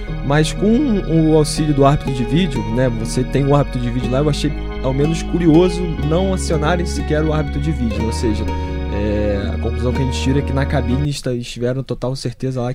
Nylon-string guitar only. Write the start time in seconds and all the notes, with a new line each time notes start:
1.58 F#4
2.07 G#4
2.56 A#4
4.04 F#4
5.04 F#4
5.54 G#4
6.03 F#4
6.53 G#4
6.99 F#4
7.91 C5
8.00 A#4
8.48 A#4
9.95 A#4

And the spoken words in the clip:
mas com o auxílio do árbitro de vídeo, né, você tem o árbitro de vídeo lá, eu achei ao menos curioso não acionarem sequer o árbitro de vídeo, né, ou seja, é, a conclusão que a gente tira é que na cabine estiveram total certeza lá